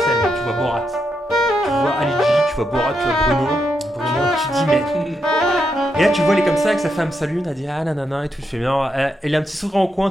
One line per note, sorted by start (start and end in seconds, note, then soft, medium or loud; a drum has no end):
0.00 0.26 A#4 loud
0.00 tabla ge medium
0.21 0.77 F4 medium
0.21 tabla tin loud
0.21 tabla ge loud
0.57 tabla tin medium
0.57 tabla ge medium
0.75 tabla na medium
0.93 tabla na medium
1.12 tabla na medium
1.29 1.51 A#4 loud
1.29 tabla tin medium
1.29 tabla ge medium
1.50 1.69 G#4 loud
1.66 1.87 C#4 loud
1.66 tabla tin medium
1.66 tabla ge medium
1.86 2.06 D#4 medium
2.01 2.22 F4 loud
2.01 tabla tin loud
2.01 tabla ge medium
2.20 2.38 D5 loud
2.20 tabla na medium
2.29 tabla ke medium
2.38 tabla na medium
2.73 2.91 D#4 loud
2.73 tabla na medium
2.92 3.13 F4 loud
2.92 tabla tin medium
2.92 tabla ge medium
3.10 3.32 D#4 loud
3.10 tabla te medium
3.27 3.47 C#4 loud
3.27 tabla te medium
3.46 3.63 D4 medium
3.46 tabla na loud
3.46 tabla ge loud
3.99 4.18 D#4 medium
3.99 tabla na medium
4.16 4.35 F4 loud
4.16 tabla tin medium
4.16 tabla ge medium
4.34 4.51 D#4 loud
4.34 tabla te medium
4.52 4.67 C#4 loud
4.52 tabla te medium
4.68 4.85 D4 medium
4.68 tabla na loud
4.68 tabla ge medium
5.23 5.43 D#4 loud
5.23 tabla na medium
5.41 5.60 F4 loud
5.41 tabla tin medium
5.41 tabla ge medium
5.58 5.75 D#4 loud
5.58 tabla te medium
5.75 5.92 C#4 loud
5.75 tabla te medium
5.94 7.30 D4 loud
5.94 tabla na loud
5.94 tabla ge loud